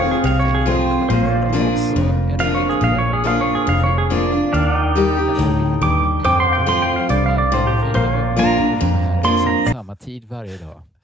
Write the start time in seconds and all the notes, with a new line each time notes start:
Already playing: F1 F2 C5 F5
0.02 C4 F4
0.11 G#4
0.24 C2 C3 F5
0.39 C#5
0.55 G#4
0.66 F3 A3 C4 F4 C5
1.09 A#1 A#2 C5 F5
1.34 D5
1.53 F3 A#3 D4 F4
1.96 F1 F2
2.39 F3 A#3 D4 F4 F5
2.55 C#5
2.69 G#4
2.81 A#1 A#2 F5
2.98 C#5
3.13 G#4
3.24 F3 A#3 D4 F4 F5
3.41 C#5
3.55 G#4
3.67 F1 F2 F5
3.84 C#5
3.98 G#4
4.10 F3 A#3 D4 F4 D5
4.32 D4 F4
4.53 D#2 D#3 D4 F5
4.73 D#4
4.78 G5
4.95 G3 A#3 D#4 G4
5.17 D#4 G4
5.39 D2 A2
5.81 D#2 G2 D6
6.24 F2 C5 G5 D6
6.40 C6
6.51 F5 G5
6.66 F3 A3 C4 F4 C6
6.82 G5
6.96 F5
7.09 C2 G2 D5
7.26 F5
7.38 D5
7.52 A2 C5
7.67 G4
7.83 A#4
7.94 A#1 A#2 C5 F5
8.20 D5
8.37 F3 A#3 D4 F4 A#5
8.58 D4 F4
8.81 F2
9.23 F3 A#3 D4 F4 C6
9.47 A#5
9.66 A#1 A#2 D5 F5